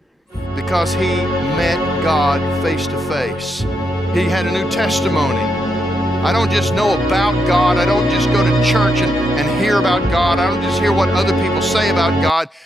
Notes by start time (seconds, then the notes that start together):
0.33 F#1 F#2 F#3 A3 C#4 F#4 A4 C#5, taiko
1.56 taiko
3.59 F#1 F#2 A3 C#4 F#4 A4 C#5, taiko
6.81 B1 B2 C#4 D#4 B4 D#5
10.02 F#1 F#2 A3 C#4 F#4 A4 C#5, taiko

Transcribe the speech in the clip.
Because he met God face to face. he had a new testimony. I don't just know about God. I don't just go to church and, and hear about God. I don't just hear what other people say about God.